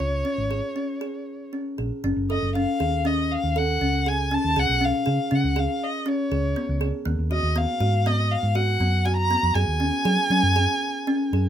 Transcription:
Already playing: C#5
0.00 C#2 F4
0.25 C#4
0.38 G#1
0.51 G#4
0.76 C#4
1.01 G#4
1.53 C#4
1.78 A#1 G#4
2.04 F#1 C#4
2.16 F#1
2.30 A4 D#5
2.42 F#1
2.55 C#4 F5
2.80 D#2 G#4
3.05 C#4 D#5
3.32 F5
3.44 D#2
3.56 A4 F#5
3.81 C#2 C#4
4.06 G#4 G#5
4.31 C#4 A5
4.45 D#2
4.56 C#2 G#4 F#5
4.69 B1
4.81 C#4 F5
5.06 C#3 G#4
5.31 C#3 C#4 F#5
5.44 C#2
5.56 G#4 F5
5.84 D#5
6.06 C#4 C#5
6.32 C#2 G#4
6.56 B3
6.69 C#2
6.81 G#4
7.05 D#2 A#3
7.19 D#2
7.31 F#4 D#5
7.43 D#2
7.56 B3 F5
7.80 G#2 F#4
8.06 B3 D#5
8.31 F5
8.43 G#2
8.55 F#4 F#5
8.80 F#2 B3
9.05 F#4 G#5
9.17 A#5
9.30 B3
9.43 F2
9.54 F#2 G#4 G#5
9.68 D#2
9.80 C#4
10.05 F#3 G#4
10.30 F#3 C#4
10.43 F#2
10.56 G#4
11.07 C#4
11.33 F#2 G#4

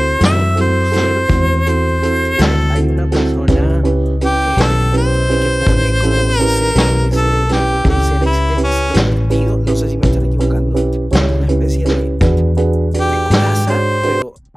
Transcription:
Already playing: D2 C4 E4 F#4 A4 C5
0.18 F#2 C4 E4 F#4 A4, closed hi-hat
0.23 E5, snare
0.55 C4 E4 F#4 A4, closed hi-hat
0.61 C5
0.91 C4 E4 F#4 A4, closed hi-hat
0.96 snare
1.28 E2 C4 E4 F#4 C5, kick, closed hi-hat
1.66 C4 E4 F#4 A4 C5, closed hi-hat
2.01 C4 E4 F#4 A4, closed hi-hat
2.38 D2 C4 E4 F#4 A4, snare, closed hi-hat
2.43 A4
2.74 C4 E4 F#4 A4, closed hi-hat
3.11 C4 E4 F#4 A4, snare, closed hi-hat
3.48 C#2 C#4 E4 G4 B4, kick, closed hi-hat
3.83 C#4 E4 G4 B4, closed hi-hat
4.21 C#4 E4 G4 B4, closed hi-hat
4.25 G4
4.57 B1 C#4 E4 G4 A4 B4, snare, closed hi-hat
4.92 C#4 E4 G4 B4, closed hi-hat
4.97 C5
5.29 C#4 E4 G4 B4, closed hi-hat
5.67 A1 C#4 E4 G4 B4, kick, closed hi-hat
6.03 C#4 E4 G4 A4, closed hi-hat
6.38 C#4 E4 G4 A#4 B4, closed hi-hat
6.75 B1 C#4 E4 G4 B4, snare, closed hi-hat
7.11 C#4 E4 G4 B4, closed hi-hat
7.16 A4
7.49 C#4 E4 G4 B4, snare, closed hi-hat
7.84 C#2 C#4 E4 G4 A4, kick, closed hi-hat
7.89 G4
8.21 C#4 E4 G4 B4, closed hi-hat
8.25 E4
8.57 C#4 E4 G4 B4, closed hi-hat
8.63 C#4
8.92 A1 C#4 E4 G4 B4, closed hi-hat
8.97 snare
9.30 C#4 E4 G4 B4, closed hi-hat
9.67 C#4 E4 G4 B4, closed hi-hat
10.02 B1 C#4 E4 G4 B4, kick, closed hi-hat
10.39 C#4 E4 G4 B4, closed hi-hat
10.74 C#4 E4 G4 B4, closed hi-hat
11.11 C#2 C#4 E4 G4 C#5, closed hi-hat
11.15 snare
11.48 C#4 E4 G4 B4, closed hi-hat
11.85 C#4 E4 G4 B4, snare, closed hi-hat
12.20 E2 D4 F#4 G#4 B4, kick, closed hi-hat
12.57 D4 F#4 G#4 B4, closed hi-hat
12.93 D4 F#4 G#4 B4, closed hi-hat
13.00 G4
13.30 G#2 D4 F#4 G#4 B4, snare, closed hi-hat
13.36 G4
13.67 D4 F#4 G#4 C5 C#5, closed hi-hat
14.03 D4 F#4 G#4 B4, closed hi-hat

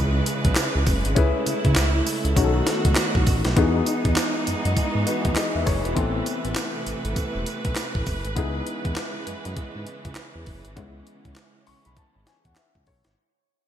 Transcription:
Already playing: C#2 C#3 E3 G#3 D#4 E4 G#4 B4
0.26 closed hi-hat, tambourine
0.45 B1, kick, closed hi-hat
0.55 snare, clap, closed hi-hat, tambourine
0.75 C#2
0.86 F#1, kick, open hi-hat, tambourine
1.05 G#1, closed hi-hat
1.15 C#2 A3 C#4 E4 G#4 B4, kick, closed hi-hat
1.47 C#3, closed hi-hat, tambourine
1.65 C#3, kick, closed hi-hat
1.75 C#2, snare, clap, closed hi-hat, tambourine
2.07 open hi-hat, tambourine
2.25 C#2, closed hi-hat
2.36 B1 D#3 B3 C#4 D#4 F#4 G#4, kick, closed hi-hat, tambourine
2.44 A4
2.67 snare, closed hi-hat, tambourine
2.85 C#2, kick, closed hi-hat
2.95 snare, clap, closed hi-hat, tambourine
3.15 B1, kick
3.27 A1, kick, open hi-hat, tambourine
3.45 B1, snare, closed hi-hat
3.56 E2 E3 G#3 B3 D#4 F#4 G#4, kick, closed hi-hat
3.86 closed hi-hat, tambourine
4.05 E2, kick, closed hi-hat
4.16 snare, clap, closed hi-hat, tambourine
4.47 F#2, closed hi-hat, tambourine
4.65 F#2, closed hi-hat
4.77 kick, closed hi-hat, tambourine
4.95 G#2
5.07 F#4 B4, closed hi-hat, tambourine
5.25 D#2, kick, closed hi-hat
5.36 G#4 D#5, snare, clap, closed hi-hat, tambourine
5.55 E2 B4 E5
5.66 F#1 G#4 C#5, kick, open hi-hat, tambourine
5.84 E1 F#4 B4, closed hi-hat
5.95 A1 C3 A3 B3 C4 E4 A4 B4, kick, closed hi-hat
6.26 closed hi-hat, tambourine
6.45 A1, closed hi-hat
6.55 snare, clap, closed hi-hat, tambourine
6.87 G#1, closed hi-hat, tambourine
7.05 G#1, closed hi-hat
7.16 kick, closed hi-hat, tambourine
7.35 E1
7.46 closed hi-hat, tambourine
7.65 B1, kick, closed hi-hat
7.76 snare, clap, closed hi-hat, tambourine
7.95 A1, kick
8.06 F#1, kick, open hi-hat, tambourine
8.25 G#1, closed hi-hat
8.36 C#2 C#3 E3 G#3 B3 D#4 E4 G#4, kick, closed hi-hat
8.67 closed hi-hat
8.85 E2, kick, closed hi-hat
8.96 snare, clap, closed hi-hat
9.27 F#2, closed hi-hat
9.45 F#2, closed hi-hat
9.57 kick, closed hi-hat
9.75 G#2
9.87 closed hi-hat
10.05 C#2, kick, closed hi-hat
10.15 snare, clap, closed hi-hat
10.35 E2
10.46 F#1, kick, open hi-hat
10.65 G#1, closed hi-hat
10.76 C#2 G#3 B3 C#4 E4, kick, closed hi-hat
11.07 closed hi-hat
11.25 C#2, kick, closed hi-hat
11.36 snare, clap, closed hi-hat
11.67 B1 C#6, open hi-hat
11.85 B1 B5, closed hi-hat
11.97 A5, kick, closed hi-hat
12.16 G#1
12.27 G#5, snare, closed hi-hat
12.45 E2 F#5, kick, closed hi-hat
12.56 E5, snare, clap, closed hi-hat
12.75 C#2, kick
12.87 B1 C#5, kick, open hi-hat
13.04 G#1, snare, closed hi-hat

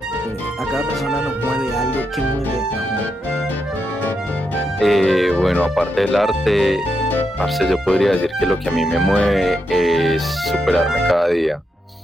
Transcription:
0.02 A#5
0.11 A#1 D3 F3 A#3 D4 A4 A#4
0.38 D3 F3 A#3 D4 A4 C6
0.63 F1 D3 F3 A#3 D4 A4 A#5
0.78 A#3 D4 A4
0.89 D3 F3 A#3 D4 A4 F5
1.06 A5
1.15 A#1 D3 F3 A#3 D4 A4
1.41 D3 F3 A#3 D4 A4 A#5
1.67 F1 D3 F3 A#3 D4 A4 A5
1.81 A#3 D4 A4
1.93 D3 F3 A#3 D4 A4 F5
2.10 G5
2.18 A1 C#3 E3 A3 C#4 G4
2.44 C#3 E3 A3 C#4 G4 A5
2.70 E1 C#3 E3 A3 C#4 G4 G5
2.86 A3 C#4 G4
2.96 C#3 E3 A3 C#4 G4 A#4
3.22 D2 D3 F3 C4 D4 A4 C5 F5
3.49 D3 F3 C4 D4 A4
3.65 D5
3.73 A1 C#3 E3 A3 C#4 G4 A4 C#5
3.89 A3 C#4 G4
4.00 C#3 E3 A3 C#4 G4 A#4
4.16 F5
4.25 D2 D3 F3 C4 D4 A4
4.51 D3 F3 C4 D4 A4 G5
4.77 A1 D3 F3 C4 D4 A4 F5
4.91 C4 D4 A4
5.02 D3 F3 C4 D4 A4 C5
5.28 D2 D3 F3 C4 D4 A4 D5
5.44 D5
5.54 D3 F3 C4 D4 A4
5.80 A1 D3 F3 C4 D4 A4
5.94 C4 D4 A4
6.06 D3 F3 C4 D4 A4
6.22 A5
6.32 D2 D3 F3 C4 D4 A4
6.58 D3 F3 C4 D4 A4 A#5
6.83 A1 D3 F3 C4 D4 A4 A5
6.99 C4 D4 A4
7.10 D3 F3 C4 D4 A4 E5
7.34 D2 D3 F3 C4 D4 A4 F5
7.51 F5
7.61 C2 D3 F3 C4 D4 A4
7.87 A#1 D3 F3 C4 D4 A4
8.01 C4 D4 A4
8.13 A1 D3 F3 C4 D4 A4
8.32 G5
8.39 G1 D3 F3 A#3 D4 G4
8.64 D3 F3 A#3 D4 G4
8.69 A5
8.90 D2 D3 F3 A#3 D4 G4
8.94 G5
9.04 A#3 D4 G4
9.15 D3 F3 A#3 D4 G4
9.20 D5
9.34 F5
9.41 G1 D3 F3 A#3 D4 G4
9.67 D3 F3 A#3 D4 G4
9.72 A5
9.93 D2 D3 F3 A#3 D4 G4
9.97 G5
10.07 A#3 D4 G4
10.18 D3 F3 A#3 D4 G4 D5
10.36 F5
10.44 D2 D3 F3 C4 D4 A4
10.70 D3 F3 C4 D4 A4 G5
10.87 F5
10.96 A1 D3 F3 C4 D4 A4

